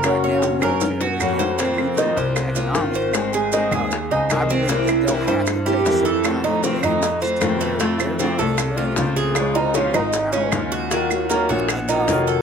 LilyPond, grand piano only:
\new Staff \with { instrumentName = "Grand piano" } { \clef bass \time 4/4 \key f \phrygian \tempo 4 = 154 ges,,4. ges,4. f,4~ | f,4. c,4. aes,,4~ | aes,,4. ees,4 des,8 c,4~ | c,4. g,4. f,4~ |
f,4. f,4. f,4~ | f,4. c,4. des,4~ | des,4. aes,,4. ees,4~ | ees,4. bes,,4. f,,4 | }